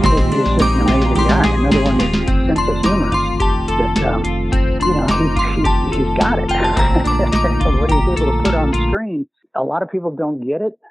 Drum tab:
RD |x-x-x-x-x-x-x-x-|----------------|----------------|----------------|
HH |----------------|x-x-x-x-x-x-x-x-|x-x-x-x-x-x-x-x-|x-x-x-x-x-x-x-x-|
SD |oo-oo-oo-oo-oooo|----o-------o---|----o-------o---|----o-------o---|
BD |o---------------|o-----o-o-------|o-----o-o-------|o-----o-o-------|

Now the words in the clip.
He's, he's just an amazing guy. Another one that's sense of humors that um, you know he's he's he's got it. what he's able to put on screen, a lot of people don't get it,